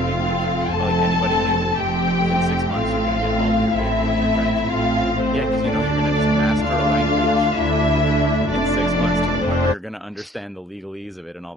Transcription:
Already playing: F1 F2 A3 C4 F4 F5
0.21 A3 C4
0.72 F1 F2 A3 C4 A4 A5
1.24 A3 C4
1.74 F1 F2 A3 C4 G4 G5
2.25 A3 C4
2.73 A1 A2 A3 C4 F4 F5
3.23 A3 C4
3.71 A1 A2 A3 C4 E4 E5
4.20 A3 C4
4.69 A1 A2 A3 C4 F4 F5
5.17 A3 C4 C5
5.66 D2 A3 D4 D5
6.14 A3 D4
6.61 D2 A3 D4 F4 F5
7.07 A3 D4
7.54 D2 A3 D4 E4 E5
8.01 A3 D4
8.48 F1 F2 A3 D4 D5
8.98 A3 D4
9.42 F1 F2 A3 C4 D4 C5

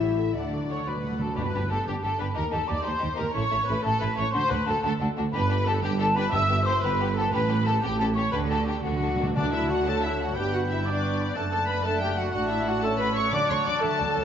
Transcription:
Already playing: A1 E3 E4 E5
0.01 G3 G4 C#5
0.17 A3 A4 E5
0.35 D2 D3 A3 D4 A4 D5 F#5
0.42 D3
0.50 D3 F#3 F#4 D5
0.58 D3
0.65 D3 C#6
0.70 D3 A3 A4 C#5 F#5
0.80 D3
0.87 D3 F#3 F#4 B4 D5 B5
0.96 D3
1.03 D3 A3 A4 F#5
1.11 D3
1.19 D3 F#3 F#4 A4 D5 A5
1.27 D3
1.37 G1 G2 D4 G4 B4 B5
1.54 G1 G2 D4 G4
1.70 G1 G2 D4 G4 A4 A5
1.86 G1 G2 D4 G4 G5
2.02 G1 G2 D4 G4 A4 A5
2.19 G1 G2 D4 G4 B4 B5
2.35 D#2 D#4 G4 A#4 A#5
2.51 D#2 D#4 G4 A4 A5
2.68 D#2 D#4 G4 D5 D6
2.83 D#2 D#4 G4 C5 C6
2.88 C5
3.00 D#2 D#4 G4
3.16 D#2 D#4 G4 A#4 A#5
3.20 D#2
3.34 A1 A2 E4 A4 C#5 C#6
3.51 A1 A2 E4 A4
3.67 A1 A2 E4 A4 B4 B5
3.83 A1 A2 E4 A4 A5
3.99 A1 A2 E4 A4 B4 B5
4.16 A1 A2 E4 A4 C#5 C#6
4.32 D2 D4 F#4 C5 C6
4.49 D2 D4 F#4 B4 B5
4.66 D2 D4 F#4 A4 A5
4.82 D2 D4 F#4 A4 A5
5.00 D2 D4 F#4
5.17 D2 D4 F#4
5.32 G1 G2 D4 G4 B4 B5
5.50 D4 G4
5.67 D4 G4 A4 A5
5.82 G1 G2 D4 G4 G5
6.00 D4 G4 A4 A5
6.16 D4 G4 B4 B5
6.32 G1 G2 B3 G4 E5 E6
6.50 B3 G4
6.65 B3 G4 C5 C6
6.82 G1 G2 B3 G4 B4 B5
7.01 B3 G4
7.16 B3 G4 A4 A5
7.32 A1 A2 C#4 G4 B4 B5
7.50 C#4 G4
7.65 C#4 G4 A4 A5
7.81 A1 A2 C#4 G4 G5
7.98 C#4 G4 A4 A5
8.15 C#4 G4 C#5 C#6
8.32 D2 D3 D4 G4 B4 B5
8.49 D4 G4 A4 A5
8.66 D4 G4 G5
8.82 D2 D3 D4 F#4 F#5
8.86 A4
8.92 D3
9.00 D3 D4 A4
9.08 D3
9.16 D3
9.21 D3 D4 A4
9.35 D2 D3 A3 D4 F#4 D5 F#5 A5
9.52 E4 E5
9.70 F#4 F#5
9.85 A3 F#4 A4 C#5 A5
10.04 E4 E5
10.21 F#4 F#5
10.34 G1 G2 B3 D4 G4 B4 G5 B5
10.53 F#4 F#5
10.71 E4 E5
10.85 B3 D4 B4 D5 D6
11.02 C#6
11.21 B5
11.35 F#1 F#2 A3 D4 A4 D5 F#5 A5
11.51 A4 A5
11.67 B4 B5
11.84 A3 D4 A4 E5 F#5 A5
12.01 G4 G5
12.16 F#4 F#5
12.32 A1 A2 A3 D4 F#4 D5 F#5 A5
12.49 E4 E5
12.67 F#4 F#5
12.82 A3 C#4 A4 C#5 E5 A5 C#6
12.99 B4 B5
13.16 C#5 C#6
13.31 D2 D3 F#3 D4 D5 F#5 A5 D6
13.50 D2 D3 C#5 C#6
13.66 D2 D3 D5 D6
13.81 D2 D3 F#3 D4 A4 E5 A5
13.99 D2 D3 D5
14.16 D2 D3 C#5

